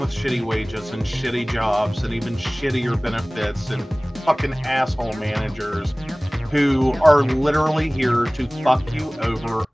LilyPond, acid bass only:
\new Staff \with { instrumentName = "Acid bass" } { \clef bass \time 4/4 \key f \phrygian \tempo 4 = 124 aes16 aes,16 c16 f,16 aes16 f,16 f16 aes16 aes,16 c16 f,16 aes16 f,16 f16 aes16 aes,16 | c16 f,16 aes16 f,16 f16 aes16 aes,16 c16 f,16 aes16 f,16 f16 aes16 aes,16 c16 f,16 | aes16 f,16 f16 aes16 aes,16 c16 f,16 aes16 f,16 f16 aes16 aes,16 c16 f,16 aes16 f,16 | ees,16 ees16 ges16 ges,16 bes,16 ees,16 ges16 ees,16 ees16 ges16 ges,16 bes,16 ees,16 ges16 ees,16 ees16 |
ges16 ges,16 bes,16 ees,16 ges16 ees,16 ees16 ges16 ges,16 bes,16 ees,16 ges16 ees,16 ees16 ges16 ges,16 | }